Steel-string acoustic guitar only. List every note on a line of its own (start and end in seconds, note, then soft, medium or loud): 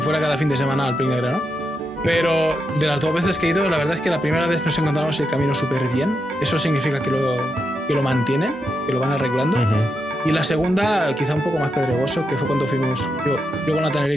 0.00 0.14 G2 medium
0.00 0.15 D3 medium
0.00 0.15 G3 medium
0.00 0.14 B3 medium
0.00 0.14 D4 medium
0.00 0.13 G4 medium
0.14 0.30 G3 soft
0.14 0.31 B3 soft
0.14 0.32 D4 soft
0.14 0.32 G4 medium
0.32 0.49 G3 soft
0.32 0.49 B3 medium
0.32 0.48 D4 medium
0.32 0.47 G4 medium
0.49 0.70 G2 medium
0.49 0.69 D3 soft
0.49 0.67 G3 medium
0.49 0.68 B3 medium
0.49 0.69 D4 medium
0.49 0.69 G4 medium
0.69 0.86 G3 medium
0.69 0.87 B3 medium
0.69 0.86 D4 medium
0.69 0.85 G4 medium
0.87 1.05 G3 soft
0.87 1.05 B3 soft
0.87 1.04 D4 soft
0.87 1.04 G4 soft
1.05 1.24 D3 medium
1.05 1.24 A3 medium
1.05 1.24 D4 medium
1.05 1.23 F#4 medium
1.24 1.41 A3 soft
1.24 1.41 D4 soft
1.24 1.41 F#4 medium
1.41 1.59 D3 medium
1.41 1.59 A3 medium
1.41 1.57 D4 medium
1.41 1.57 F#4 medium
1.59 1.77 D3 medium
1.59 1.78 A3 medium
1.59 1.78 D4 medium
1.59 1.78 F#4 medium
1.78 1.96 D3 medium
1.78 1.96 A3 medium
1.78 1.96 D4 medium
1.78 1.94 F#4 medium
1.95 2.14 A3 soft
1.95 2.14 D4 soft
1.95 2.13 F#4 medium
2.13 2.33 C3 medium
2.13 2.33 E3 medium
2.13 2.34 G3 medium
2.13 2.33 C4 medium
2.13 2.32 G4 medium
2.33 2.51 G3 soft
2.33 2.51 C4 soft
2.33 2.50 G4 soft
2.51 2.67 E3 soft
2.51 2.67 G3 medium
2.51 2.66 C4 medium
2.51 2.66 G4 medium
2.67 2.88 C3 soft
2.67 2.86 E3 medium
2.67 2.87 G3 medium
2.67 2.87 C4 medium
2.67 2.87 G4 medium
2.87 3.05 E3 medium
2.87 3.05 G3 medium
2.87 3.05 C4 medium
2.87 3.04 G4 medium
3.05 3.22 G3 soft
3.05 3.22 C4 soft
3.05 3.22 G4 soft
3.22 3.42 D3 medium
3.22 3.42 A3 medium
3.22 3.41 D4 medium
3.22 3.40 F#4 medium
3.42 3.58 A3 soft
3.42 3.58 D4 soft
3.42 3.59 F#4 medium
3.58 3.76 D3 medium
3.58 3.75 A3 soft
3.58 3.75 D4 medium
3.76 3.94 D3 medium
3.76 3.95 A3 medium
3.76 3.96 D4 medium
3.76 3.96 F#4 medium
3.95 4.13 D3 soft
3.95 4.14 A3 medium
3.95 4.14 D4 medium
3.95 4.12 F#4 medium
4.14 4.31 A3 soft
4.14 4.32 D4 soft
4.14 4.31 F#4 medium
4.31 4.51 E2 medium
4.31 4.51 B2 medium
4.31 4.51 E3 medium
4.31 4.51 G3 medium
4.31 4.51 B3 medium
4.31 4.50 G4 medium
4.52 4.67 E3 soft
4.52 4.68 G3 soft
4.52 4.69 B3 medium
4.52 4.69 G4 medium
4.69 4.86 E3 medium
4.69 4.86 G3 medium
4.69 4.85 B3 medium
4.69 4.85 G4 medium
4.86 5.06 E2 soft
4.86 5.06 B2 soft
4.86 5.04 E3 medium
4.86 5.04 G3 medium
4.86 5.06 B3 medium
4.86 5.05 G4 medium
5.05 5.22 E3 medium
5.05 5.23 G3 medium
5.05 5.23 B3 medium
5.05 5.22 G4 medium
5.25 5.40 E3 soft
5.25 5.39 G3 soft
5.25 5.40 B3 soft
5.40 5.60 G2 medium
5.40 5.60 D3 medium
5.40 5.60 G3 medium
5.40 5.59 B3 medium
5.40 5.59 D4 medium
5.40 5.58 G4 medium
5.59 5.75 G3 soft
5.59 5.76 B3 soft
5.59 5.77 D4 medium
5.59 5.77 G4 medium
5.77 5.94 G3 soft
5.77 5.94 B3 medium
5.77 5.93 D4 soft
5.77 5.93 G4 medium
5.94 6.15 G2 soft
5.94 6.14 D3 medium
5.94 6.12 G3 medium
5.94 6.13 B3 medium
5.94 6.14 D4 medium
5.94 6.14 G4 medium
6.13 6.31 G3 medium
6.13 6.32 B3 medium
6.13 6.31 D4 medium
6.13 6.30 G4 medium
6.31 6.48 G3 soft
6.31 6.48 B3 soft
6.31 6.48 D4 soft
6.31 6.49 G4 soft
6.48 6.68 G2 medium
6.48 6.68 D3 medium
6.48 6.68 G3 medium
6.48 6.68 B3 medium
6.48 6.67 D4 medium
6.48 6.66 G4 medium
6.67 6.84 G3 soft
6.67 6.84 B3 soft
6.67 6.85 D4 medium
6.67 6.85 G4 medium
6.85 7.03 G3 medium
6.85 7.02 B3 medium
6.85 7.02 D4 medium
6.85 7.02 G4 medium
7.03 7.23 G2 soft
7.03 7.23 D3 medium
7.03 7.20 G3 medium
7.03 7.20 B3 soft
7.03 7.21 D4 medium
7.03 7.22 G4 medium
7.21 7.39 G3 medium
7.21 7.40 B3 medium
7.21 7.39 D4 medium
7.21 7.38 G4 medium
7.39 7.56 G3 soft
7.39 7.56 B3 soft
7.39 7.57 D4 soft
7.39 7.57 G4 soft
7.57 7.77 G3 medium
7.57 7.77 B3 medium
7.57 7.76 E4 medium
7.57 7.75 G4 medium
7.76 7.93 B3 soft
7.76 7.94 E4 soft
7.76 7.94 G4 medium
7.93 8.11 G3 medium
7.93 8.11 B3 medium
7.93 8.11 E4 medium
7.93 8.11 G4 medium
8.12 8.30 G3 soft
8.12 8.31 B3 medium
8.12 8.31 E4 soft
8.12 8.31 G4 medium
8.31 8.49 G3 medium
8.31 8.49 B3 medium
8.31 8.49 E4 medium
8.31 8.48 G4 medium
8.49 8.66 B3 soft
8.49 8.67 E4 soft
8.49 8.66 G4 soft
8.66 8.86 G2 medium
8.66 8.86 D3 medium
8.66 8.86 G3 medium
8.66 8.86 B3 medium
8.66 8.86 D4 medium
8.66 8.85 G4 medium
8.87 9.02 G3 soft
8.87 9.03 B3 soft
8.87 9.04 D4 medium
8.87 9.03 G4 soft
9.03 9.20 G3 medium
9.03 9.19 B3 medium
9.03 9.19 D4 medium
9.03 9.19 G4 medium
9.20 9.40 G2 medium
9.20 9.40 D3 soft
9.20 9.37 G3 medium
9.20 9.38 B3 medium
9.20 9.39 D4 medium
9.20 9.39 G4 medium
9.38 9.56 G3 medium
9.38 9.56 B3 medium
9.38 9.56 D4 medium
9.38 9.55 G4 medium
9.56 9.74 G3 soft
9.56 9.74 B3 soft
9.56 9.74 D4 medium
9.56 9.74 G4 medium
9.75 9.94 D3 medium
9.75 9.94 A3 medium
9.75 9.94 D4 medium
9.75 9.93 F#4 medium
9.96 10.11 A3 soft
10.12 10.29 D3 medium
10.12 10.29 A3 medium
10.12 10.28 D4 medium
10.12 10.28 F#4 medium
10.29 10.46 D3 medium
10.29 10.47 A3 medium
10.29 10.47 D4 medium
10.29 10.48 F#4 medium
10.47 10.65 D3 medium
10.47 10.65 A3 medium
10.47 10.65 D4 medium
10.47 10.64 F#4 medium
10.65 10.82 A3 soft
10.65 10.83 D4 soft
10.65 10.83 F#4 soft
10.83 11.02 D3 medium
10.83 11.03 A3 medium
10.83 11.02 D4 medium
10.83 11.01 F#4 medium
11.03 11.19 A3 soft
11.03 11.19 D4 soft
11.03 11.20 F#4 medium
11.19 11.37 D3 medium
11.19 11.36 A3 medium
11.19 11.36 D4 medium
11.19 11.35 F#4 medium
11.37 11.55 D3 soft
11.37 11.56 A3 medium
11.37 11.56 D4 medium
11.37 11.56 F#4 medium
11.56 11.74 D3 medium
11.56 11.74 A3 medium
11.56 11.73 D4 medium
11.56 11.72 F#4 medium
11.73 11.90 A3 soft
11.73 11.90 D4 soft
11.73 11.90 F#4 soft
11.89 12.10 C3 medium
11.89 12.10 E3 medium
11.89 12.10 G3 medium
11.89 12.10 D4 medium
11.89 12.09 E4 medium
12.10 12.26 G3 soft
12.10 12.27 E4 medium
12.26 12.44 E3 soft
12.26 12.44 G3 medium
12.26 12.44 D4 medium
12.26 12.43 E4 medium
12.45 12.65 C3 soft
12.45 12.63 E3 soft
12.45 12.63 G3 medium
12.45 12.64 D4 medium
12.45 12.64 E4 medium
12.64 12.82 E3 medium
12.64 12.82 G3 medium
12.64 12.82 D4 medium
12.64 12.81 E4 medium
12.82 12.99 G3 soft
12.82 12.99 D4 medium
12.82 12.99 E4 soft
12.99 13.19 E2 medium
12.99 13.19 B2 medium
12.99 13.19 E3 medium
12.99 13.19 G3 medium
12.99 13.19 D4 medium
12.99 13.18 E4 medium
13.19 13.35 E3 soft
13.19 13.36 G3 medium
13.19 13.37 D4 medium
13.19 13.36 E4 soft
13.36 13.53 E3 medium
13.36 13.53 G3 medium
13.36 13.52 D4 medium
13.36 13.52 E4 medium
13.53 13.74 E2 soft
13.53 13.74 B2 medium
13.53 13.71 E3 medium
13.53 13.72 G3 medium
13.53 13.72 D4 medium
13.53 13.73 E4 medium
13.72 13.90 E3 medium
13.72 13.90 G3 medium
13.72 13.90 D4 medium
13.72 13.89 E4 medium
13.91 14.06 E3 soft
13.91 14.06 G3 soft
13.91 14.06 D4 soft
13.91 14.06 E4 soft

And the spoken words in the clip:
fuera cada fin de semana al Pin Negro, ¿no? Pero de las dos veces que he ido, la verdad es que la primera vez nos encontramos el camino súper bien. Eso significa que lo, que lo mantienen, que lo van arreglando. Ujú. Y la segunda, quizá un poco más pedregoso, que fue cuando fuimos yo, yo con la Tenerife